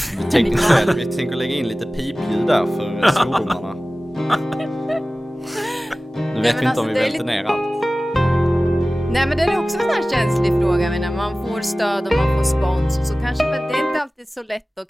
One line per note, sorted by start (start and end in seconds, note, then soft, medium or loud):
0.17 2.14 F2 medium
0.17 2.15 C3 medium
0.17 2.16 F3 medium
0.17 2.17 G#3 medium
0.17 2.18 F4 medium
0.22 2.20 G4 medium
2.15 4.16 F2 medium
2.15 4.13 C3 medium
2.15 4.16 F3 medium
2.15 4.17 G#3 medium
2.15 4.17 F4 medium
2.20 4.19 G4 medium
4.14 6.13 C3 medium
4.14 6.14 D#3 medium
4.14 6.16 C4 medium
4.14 6.16 D#4 medium
4.19 7.69 G4 medium
6.14 8.14 C3 medium
6.14 8.14 D#3 medium
6.14 8.15 C4 medium
6.14 8.15 D#4 medium
7.49 7.83 G#4 medium
7.83 8.13 A#4 medium
8.14 9.43 F1 medium
8.14 8.81 F2 medium
8.14 8.81 C3 medium
8.14 8.79 F3 medium
8.14 8.80 G#3 medium
8.14 8.82 F4 medium
8.14 8.83 G4 medium
8.14 9.44 C5 medium
8.81 9.45 F3 soft
8.81 9.47 G#3 soft
8.81 9.47 F4 soft
8.81 9.50 G4 medium
9.47 9.80 F3 soft
9.47 9.81 G#3 soft
9.47 9.81 F4 soft
9.47 9.81 G#4 medium
9.80 10.13 F3 soft
9.80 10.14 G#3 soft
9.80 10.14 F4 soft
9.80 10.13 G4 soft
9.80 10.11 A#4 medium
10.13 11.41 C2 medium
10.13 10.79 F2 medium
10.13 10.80 C3 medium
10.13 10.78 F3 medium
10.13 10.79 G#3 medium
10.13 10.80 F4 medium
10.13 10.82 G4 medium
10.13 11.08 C5 medium
10.79 11.44 F3 soft
10.79 11.44 G#3 soft
10.79 11.45 F4 medium
10.79 11.47 G4 medium
11.45 12.11 F3 medium
11.45 12.11 G#3 medium
11.45 12.12 F4 medium
11.45 12.13 G4 medium
12.11 13.39 C2 medium
12.11 12.77 C3 medium
12.11 12.75 D#3 medium
12.11 12.77 C4 medium
12.11 12.77 D#4 medium
12.11 12.78 G4 medium
12.11 13.39 C5 medium
12.76 13.42 D#3 medium
12.76 13.43 C4 medium
12.76 13.43 D#4 medium
12.76 13.45 G4 medium
13.40 13.76 D#3 medium
13.40 13.76 C4 medium
13.40 13.73 D#5 medium
13.45 13.75 D#4 medium
13.45 13.74 G4 soft
13.74 13.99 D#4 soft
13.74 13.99 G4 soft
13.74 13.99 C5 medium
13.78 13.99 C4 soft